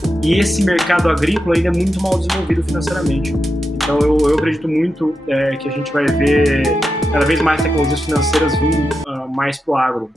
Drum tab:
HH |x-----------x-----------x-----------x-----------x-----------x-----------x--x--x--x--------------|x-----------x---x---x---x---x---x---x-----------x-----------------------x-----------o-----------|x-----------x-----------x-----------x-----------x-----------x-----------x--x--x--x--------------|------------------------------------------------------------------------------------------------|
CP |------------------------------------------------x-----------------------------------------------|------------------------------------------------x-----------------------------------------------|------------------------------------------------x-----------------------------------------------|------------------------------------------------------------------------------------------------|
SD |------------------------------------------------------------------------------------r-----------|------------------------------------------------------------------------------------r-----------|------------------------------------------------------------------------------------r-----------|------------------------------------------------------------------------------------------------|

HH |x-----------x-----------x-----------x-----------x-----------x-----------x--x--x--x--------------|x-----------x---x---x---x---x---x---x-----------x-----------------------x-----------o-----------|
CP |------------------------------------------------x-----------------------------------------------|------------------------------------------------x-----------------------------------------------|
SD |------------------------------------------------------------------------------------r-----------|------------------------------------------------------------------------------------r-----------|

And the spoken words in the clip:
e esse mercado agrícola ainda é muito mal desenvolvido financeiramente. Então eu, eu acredito muito é, que a gente vai ver cada vez mais tecnologias financeiras vindo uh, mais para o agro.